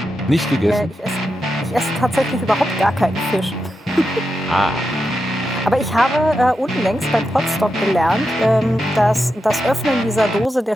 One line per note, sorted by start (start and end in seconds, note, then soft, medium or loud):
0.02 0.16 B1 medium
0.02 0.16 F#2 medium
0.19 0.33 B1 medium
0.19 0.33 F#2 medium
0.37 0.54 D2 medium
0.37 0.54 A2 loud
0.37 0.54 D3 medium
0.54 0.68 B1 medium
0.54 0.69 F#2 medium
0.72 0.86 B1 soft
0.72 0.86 F#2 medium
1.06 1.23 B1 medium
1.06 1.24 F#2 loud
1.06 1.24 B2 loud
1.25 1.39 B1 medium
1.25 1.39 F#2 medium
1.43 1.59 D2 medium
1.43 1.60 A2 medium
1.43 1.60 D3 medium
1.61 1.74 B1 medium
1.61 1.75 F#2 medium
1.78 1.95 E2 medium
1.78 1.95 B2 loud
1.78 1.95 E3 medium
1.97 2.10 B1 medium
1.97 2.10 F#2 medium
2.14 2.30 D2 medium
2.14 2.30 A2 medium
2.14 2.31 D3 loud
2.32 2.45 B1 medium
2.32 2.45 F#2 medium
2.48 2.64 B1 loud
2.48 2.64 F#2 loud
2.48 2.64 B2 loud
2.65 2.80 B1 medium
2.65 2.80 F#2 medium
2.65 2.82 B2 loud
2.81 2.96 B1 medium
2.81 2.96 F#2 medium
2.99 3.13 B1 medium
2.99 3.14 F#2 medium
3.16 3.34 D2 medium
3.16 3.34 A2 medium
3.16 3.34 D3 loud
3.34 3.49 B1 medium
3.34 3.49 F#2 medium
3.52 3.67 B1 medium
3.52 3.67 F#2 medium
3.87 4.04 B1 loud
3.87 4.04 F#2 loud
3.87 4.05 B2 loud
4.05 4.74 F#2 medium
4.05 4.75 C#3 medium
4.05 4.75 F#3 loud
4.75 4.91 B1 loud
4.75 4.92 F#2 loud
4.75 4.93 B2 loud
4.92 5.09 D2 loud
4.92 5.09 A2 medium
4.92 5.10 D3 medium
5.09 5.44 B1 loud
5.09 5.45 F#2 loud
5.09 5.45 B2 loud
5.46 5.61 B1 medium
5.46 5.62 F#2 medium
5.46 5.63 B2 medium
5.63 5.77 B1 medium
5.63 5.77 F#2 medium
5.81 5.95 B1 soft
5.81 5.95 F#2 medium
5.98 6.15 D2 medium
5.98 6.15 A2 medium
5.98 6.15 D3 loud
6.15 6.30 B1 medium
6.15 6.30 F#2 medium
6.33 6.47 B1 medium
6.33 6.47 F#2 medium
6.69 6.85 B1 loud
6.69 6.85 F#2 medium
6.69 6.86 B2 loud
6.86 7.00 B1 medium
6.86 7.00 F#2 medium
7.02 7.19 D2 medium
7.02 7.20 A2 loud
7.02 7.20 D3 loud
7.20 7.34 B1 medium
7.20 7.35 F#2 medium
7.38 7.55 E2 medium
7.38 7.56 B2 loud
7.38 7.56 E3 medium
7.57 7.70 B1 medium
7.57 7.71 F#2 medium
7.74 7.91 D2 medium
7.74 7.91 A2 medium
7.74 7.91 D3 medium
7.92 8.06 B1 medium
7.92 8.06 F#2 medium
8.10 8.26 B1 loud
8.10 8.26 F#2 loud
8.10 8.25 B2 loud
8.26 8.42 E2 medium
8.26 8.42 B2 loud
8.26 8.44 E3 loud
8.43 8.57 E2 medium
8.43 8.57 B2 medium
8.61 8.75 E2 medium
8.61 8.75 B2 medium
8.79 8.96 G2 medium
8.79 8.96 D3 loud
8.79 8.96 G3 medium
8.97 9.11 E2 medium
8.97 9.11 B2 medium
9.15 9.28 E2 medium
9.15 9.29 B2 medium
9.50 9.66 E2 medium
9.50 9.66 B2 loud
9.50 9.67 E3 loud
9.68 9.81 E2 medium
9.68 9.81 B2 medium
9.84 10.00 G2 medium
9.84 10.00 D3 loud
9.84 10.01 G3 loud
10.01 10.15 E2 medium
10.01 10.15 B2 medium
10.18 10.35 A2 loud
10.18 10.35 E3 medium
10.18 10.36 A3 medium
10.37 10.45 E2 medium
10.37 10.45 B2 medium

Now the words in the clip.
Nicht Äh, gegessen? ich, esse, ich esse tatsächlich überhaupt gar keinen Fisch. ah. Aber ich habe äh, unlängst beim Potstock gelernt, ähm, dass das Öffnen dieser Dose der